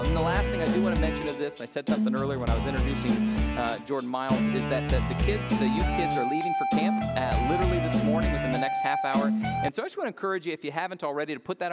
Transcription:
Already playing: electric slide guitar B4
0.03 fingered electric bass E1, overdriven electric guitar E2 E3, kick, closed hi-hat
0.33 fingered electric bass B1, overdriven electric guitar B2 B3, kick, snare, closed hi-hat
0.66 snare, closed hi-hat
0.95 fingered electric bass D2, overdriven electric guitar D3 D4, kick, closed hi-hat
1.26 closed hi-hat
1.56 closed hi-hat
1.87 snare, closed hi-hat
2.17 fingered electric bass E1, overdriven electric guitar E2, closed hi-hat
2.47 fingered electric bass E1, overdriven electric guitar E2 E3, kick, closed hi-hat
2.77 fingered electric bass B1, overdriven electric guitar B2 B3, kick, snare, closed hi-hat
3.07 snare, closed hi-hat
3.36 fingered electric bass D2, overdriven electric guitar D3 D4, kick, closed hi-hat
3.68 closed hi-hat
3.98 closed hi-hat
4.29 fingered electric bass D2, overdriven electric guitar D3 D4, snare, closed hi-hat
4.59 closed hi-hat
4.89 fingered electric bass E1, overdriven electric guitar E2 E3, kick, closed hi-hat
5.18 fingered electric bass B1, overdriven electric guitar B2 B3, kick, closed hi-hat
5.49 electric slide guitar A5, snare, closed hi-hat
5.78 fingered electric bass D2, overdriven electric guitar D3 D4, kick, closed hi-hat
5.83 electric slide guitar G5
6.10 closed hi-hat
6.41 electric slide guitar G5, closed hi-hat
6.71 snare, closed hi-hat
7.01 fingered electric bass E1, overdriven electric guitar E2, electric slide guitar E5, closed hi-hat
7.30 fingered electric bass E1, overdriven electric guitar E2 E3, electric slide guitar G5, kick, closed hi-hat
7.60 fingered electric bass B1, overdriven electric guitar B2 B3, electric slide guitar E5, kick, closed hi-hat
7.92 electric slide guitar E5, snare, closed hi-hat
8.21 fingered electric bass D2, overdriven electric guitar D3 D4, kick, closed hi-hat
8.53 electric slide guitar G5, closed hi-hat
8.83 closed hi-hat
9.13 electric slide guitar E5, snare, closed hi-hat
9.43 fingered electric bass E1, overdriven electric guitar E2, electric slide guitar G5, closed hi-hat

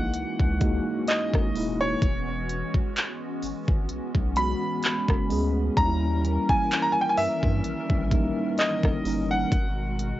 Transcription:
Already playing: analog synth bass A#1, analog synth pad E3 G#3 A#3 F#4 D#5, tine electric piano G#3 A#3 D#4 E4, grand piano F#5
0.14 analog synth bass C#2, analog synth pad C#4, closed hi-hat
0.40 analog synth bass C#2, kick
0.60 tine electric piano G#3 A#3 D#4 F#4, kick, closed hi-hat
1.08 grand piano D#5, clap, closed hi-hat
1.33 analog synth bass G#1, kick, cross-stick
1.54 analog synth bass D#1, tine electric piano G#3 A#3 D#4 E4, open hi-hat
1.81 grand piano C#5
2.02 analog synth bass E1, analog synth pad B3 C#4, kick, closed hi-hat
2.49 closed hi-hat
2.74 kick
2.96 clap, closed hi-hat
3.42 analog synth bass G#1, open hi-hat
3.68 analog synth bass G#1, kick
3.89 analog synth bass B1, closed hi-hat
4.15 analog synth bass B1, kick
4.36 tine electric piano G#3 B3 C#4 F#4, grand piano B5, closed hi-hat
4.83 clap, closed hi-hat
5.08 analog synth bass F#1, kick, cross-stick
5.29 analog synth bass D2, tine electric piano G#3 B3 C#4 G#4, open hi-hat
5.76 analog synth bass D#2, analog synth pad D#3 E3 G3 A#4, tine electric piano G3 A#3 C#4 D#4, grand piano A#5, kick, closed hi-hat
5.86 tine electric piano E4
6.25 closed hi-hat
6.49 grand piano G#5, kick
6.71 clap, closed hi-hat
6.82 grand piano A#5
6.92 grand piano G#5
7.01 grand piano G5
7.09 grand piano G#5
7.17 analog synth bass G2, grand piano E5, open hi-hat
7.43 analog synth bass G2, kick
7.64 analog synth bass A#1, closed hi-hat
7.90 analog synth bass A#1, kick
8.11 tine electric piano G3 A#3 C#4 D#4, kick, closed hi-hat
8.58 grand piano D#5, clap, closed hi-hat
8.83 analog synth bass G1, kick, cross-stick
9.04 analog synth bass G1, tine electric piano G3 A#3 C#4 D#4, open hi-hat
9.31 grand piano F#5
9.52 analog synth bass G#1, analog synth pad B2 G#3 F#4, kick, closed hi-hat
9.99 closed hi-hat

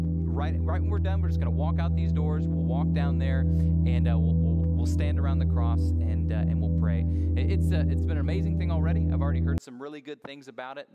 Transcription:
Already playing: synth drone E2 E3, ambient pad D4 E4 G4 B4
8.50 ambient pad D4

